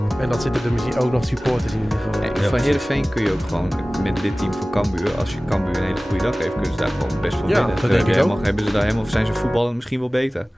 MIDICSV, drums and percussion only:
0, 0, Header, 1, 2, 480
1, 0, Start_track
1, 0, Key_signature, -6, "minor"
1, 0, Tempo, 451128
1, 113, Time_signature, 4, 2, 24, 8
1, 10185, End_track
2, 0, Start_track
2, 0, Title_t, "Drums"
2, 112, Note_on_c, 9, 36, 113
2, 113, Note_on_c, 9, 42, 60
2, 219, Note_off_c, 9, 36, 0
2, 219, Note_off_c, 9, 42, 0
2, 353, Note_on_c, 9, 37, 52
2, 353, Note_on_c, 9, 46, 103
2, 459, Note_off_c, 9, 37, 0
2, 459, Note_off_c, 9, 46, 0
2, 592, Note_on_c, 9, 38, 115
2, 699, Note_off_c, 9, 38, 0
2, 737, Note_on_c, 9, 36, 60
2, 833, Note_on_c, 9, 46, 84
2, 843, Note_off_c, 9, 36, 0
2, 940, Note_off_c, 9, 46, 0
2, 977, Note_on_c, 9, 42, 65
2, 1073, Note_off_c, 9, 42, 0
2, 1073, Note_on_c, 9, 42, 63
2, 1180, Note_off_c, 9, 42, 0
2, 1313, Note_on_c, 9, 36, 103
2, 1313, Note_on_c, 9, 46, 99
2, 1419, Note_off_c, 9, 36, 0
2, 1419, Note_off_c, 9, 46, 0
2, 1458, Note_on_c, 9, 37, 57
2, 1458, Note_on_c, 9, 42, 59
2, 1553, Note_on_c, 9, 38, 118
2, 1564, Note_off_c, 9, 37, 0
2, 1564, Note_off_c, 9, 42, 0
2, 1659, Note_off_c, 9, 38, 0
2, 1697, Note_on_c, 9, 36, 97
2, 1698, Note_on_c, 9, 42, 51
2, 1793, Note_on_c, 9, 37, 28
2, 1793, Note_on_c, 9, 46, 81
2, 1803, Note_off_c, 9, 36, 0
2, 1804, Note_off_c, 9, 42, 0
2, 1900, Note_off_c, 9, 37, 0
2, 1900, Note_off_c, 9, 46, 0
2, 2032, Note_on_c, 9, 36, 113
2, 2033, Note_on_c, 9, 42, 66
2, 2139, Note_off_c, 9, 36, 0
2, 2139, Note_off_c, 9, 42, 0
2, 2274, Note_on_c, 9, 37, 52
2, 2274, Note_on_c, 9, 46, 105
2, 2380, Note_off_c, 9, 37, 0
2, 2380, Note_off_c, 9, 46, 0
2, 2513, Note_on_c, 9, 38, 109
2, 2619, Note_off_c, 9, 38, 0
2, 2657, Note_on_c, 9, 36, 59
2, 2753, Note_on_c, 9, 46, 85
2, 2763, Note_off_c, 9, 36, 0
2, 2859, Note_off_c, 9, 46, 0
2, 2899, Note_on_c, 9, 38, 58
2, 2899, Note_on_c, 9, 42, 69
2, 2993, Note_off_c, 9, 42, 0
2, 2993, Note_on_c, 9, 42, 65
2, 3005, Note_off_c, 9, 38, 0
2, 3100, Note_off_c, 9, 42, 0
2, 3233, Note_on_c, 9, 36, 103
2, 3233, Note_on_c, 9, 46, 99
2, 3339, Note_off_c, 9, 36, 0
2, 3340, Note_off_c, 9, 46, 0
2, 3378, Note_on_c, 9, 37, 58
2, 3378, Note_on_c, 9, 42, 65
2, 3474, Note_on_c, 9, 38, 115
2, 3484, Note_off_c, 9, 37, 0
2, 3484, Note_off_c, 9, 42, 0
2, 3580, Note_off_c, 9, 38, 0
2, 3617, Note_on_c, 9, 36, 93
2, 3617, Note_on_c, 9, 42, 51
2, 3713, Note_on_c, 9, 37, 27
2, 3713, Note_on_c, 9, 46, 86
2, 3723, Note_off_c, 9, 36, 0
2, 3724, Note_off_c, 9, 42, 0
2, 3820, Note_off_c, 9, 37, 0
2, 3820, Note_off_c, 9, 46, 0
2, 3953, Note_on_c, 9, 36, 107
2, 3953, Note_on_c, 9, 42, 67
2, 4059, Note_off_c, 9, 36, 0
2, 4060, Note_off_c, 9, 42, 0
2, 4193, Note_on_c, 9, 37, 51
2, 4193, Note_on_c, 9, 46, 108
2, 4299, Note_off_c, 9, 37, 0
2, 4299, Note_off_c, 9, 46, 0
2, 4432, Note_on_c, 9, 38, 104
2, 4539, Note_off_c, 9, 38, 0
2, 4577, Note_on_c, 9, 36, 55
2, 4672, Note_on_c, 9, 46, 91
2, 4683, Note_off_c, 9, 36, 0
2, 4779, Note_off_c, 9, 46, 0
2, 4817, Note_on_c, 9, 42, 67
2, 4912, Note_off_c, 9, 42, 0
2, 4912, Note_on_c, 9, 42, 67
2, 5018, Note_off_c, 9, 42, 0
2, 5153, Note_on_c, 9, 36, 98
2, 5153, Note_on_c, 9, 46, 105
2, 5259, Note_off_c, 9, 36, 0
2, 5259, Note_off_c, 9, 46, 0
2, 5297, Note_on_c, 9, 37, 60
2, 5297, Note_on_c, 9, 42, 62
2, 5393, Note_on_c, 9, 38, 113
2, 5403, Note_off_c, 9, 37, 0
2, 5403, Note_off_c, 9, 42, 0
2, 5500, Note_off_c, 9, 38, 0
2, 5537, Note_on_c, 9, 36, 96
2, 5537, Note_on_c, 9, 42, 50
2, 5633, Note_on_c, 9, 37, 29
2, 5633, Note_on_c, 9, 46, 85
2, 5643, Note_off_c, 9, 36, 0
2, 5644, Note_off_c, 9, 42, 0
2, 5739, Note_off_c, 9, 37, 0
2, 5739, Note_off_c, 9, 46, 0
2, 5872, Note_on_c, 9, 36, 104
2, 5873, Note_on_c, 9, 42, 63
2, 5979, Note_off_c, 9, 36, 0
2, 5979, Note_off_c, 9, 42, 0
2, 6112, Note_on_c, 9, 37, 56
2, 6112, Note_on_c, 9, 46, 108
2, 6219, Note_off_c, 9, 37, 0
2, 6219, Note_off_c, 9, 46, 0
2, 6352, Note_on_c, 9, 38, 106
2, 6459, Note_off_c, 9, 38, 0
2, 6496, Note_on_c, 9, 42, 35
2, 6497, Note_on_c, 9, 36, 58
2, 6592, Note_on_c, 9, 46, 91
2, 6602, Note_off_c, 9, 42, 0
2, 6603, Note_off_c, 9, 36, 0
2, 6698, Note_off_c, 9, 46, 0
2, 6736, Note_on_c, 9, 38, 59
2, 6736, Note_on_c, 9, 42, 67
2, 6832, Note_off_c, 9, 42, 0
2, 6832, Note_on_c, 9, 42, 65
2, 6843, Note_off_c, 9, 38, 0
2, 6938, Note_off_c, 9, 42, 0
2, 7072, Note_on_c, 9, 36, 102
2, 7072, Note_on_c, 9, 46, 113
2, 7178, Note_off_c, 9, 46, 0
2, 7179, Note_off_c, 9, 36, 0
2, 7217, Note_on_c, 9, 37, 62
2, 7217, Note_on_c, 9, 42, 65
2, 7313, Note_off_c, 9, 37, 0
2, 7313, Note_on_c, 9, 37, 61
2, 7313, Note_on_c, 9, 38, 114
2, 7323, Note_off_c, 9, 42, 0
2, 7420, Note_off_c, 9, 37, 0
2, 7420, Note_off_c, 9, 38, 0
2, 7457, Note_on_c, 9, 36, 97
2, 7458, Note_on_c, 9, 37, 60
2, 7458, Note_on_c, 9, 42, 50
2, 7553, Note_on_c, 9, 46, 89
2, 7563, Note_off_c, 9, 36, 0
2, 7564, Note_off_c, 9, 37, 0
2, 7564, Note_off_c, 9, 42, 0
2, 7659, Note_off_c, 9, 46, 0
2, 7697, Note_on_c, 9, 37, 78
2, 7792, Note_on_c, 9, 36, 109
2, 7793, Note_on_c, 9, 42, 64
2, 7803, Note_off_c, 9, 37, 0
2, 7898, Note_off_c, 9, 36, 0
2, 7899, Note_off_c, 9, 42, 0
2, 8033, Note_on_c, 9, 37, 59
2, 8033, Note_on_c, 9, 46, 109
2, 8139, Note_off_c, 9, 37, 0
2, 8139, Note_off_c, 9, 46, 0
2, 8272, Note_on_c, 9, 38, 112
2, 8378, Note_off_c, 9, 38, 0
2, 8416, Note_on_c, 9, 36, 58
2, 8512, Note_on_c, 9, 46, 91
2, 8523, Note_off_c, 9, 36, 0
2, 8618, Note_off_c, 9, 46, 0
2, 8656, Note_on_c, 9, 42, 64
2, 8751, Note_off_c, 9, 42, 0
2, 8751, Note_on_c, 9, 42, 62
2, 8858, Note_off_c, 9, 42, 0
2, 8992, Note_on_c, 9, 36, 104
2, 8992, Note_on_c, 9, 46, 108
2, 9098, Note_off_c, 9, 36, 0
2, 9098, Note_off_c, 9, 46, 0
2, 9136, Note_on_c, 9, 37, 66
2, 9136, Note_on_c, 9, 42, 61
2, 9231, Note_on_c, 9, 38, 117
2, 9242, Note_off_c, 9, 37, 0
2, 9242, Note_off_c, 9, 42, 0
2, 9338, Note_off_c, 9, 38, 0
2, 9376, Note_on_c, 9, 36, 99
2, 9376, Note_on_c, 9, 42, 52
2, 9472, Note_on_c, 9, 37, 30
2, 9472, Note_on_c, 9, 46, 90
2, 9482, Note_off_c, 9, 42, 0
2, 9483, Note_off_c, 9, 36, 0
2, 9578, Note_off_c, 9, 37, 0
2, 9578, Note_off_c, 9, 46, 0
2, 9712, Note_on_c, 9, 36, 119
2, 9712, Note_on_c, 9, 42, 58
2, 9818, Note_off_c, 9, 36, 0
2, 9818, Note_off_c, 9, 42, 0
2, 9952, Note_on_c, 9, 37, 58
2, 9952, Note_on_c, 9, 46, 107
2, 10059, Note_off_c, 9, 37, 0
2, 10059, Note_off_c, 9, 46, 0
2, 10185, End_track
0, 0, End_of_file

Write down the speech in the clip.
En dan zitten er misschien ook nog supporters in ieder geval. Ja, van. Heerenveen kun je ook gewoon met dit team van Cambuur, als je Cambuur een hele goede dag heeft, kunnen ze daar gewoon best van Ja, winnen. dat denk ik helemaal, Hebben ze daar helemaal, of zijn ze voetballen misschien wel beter?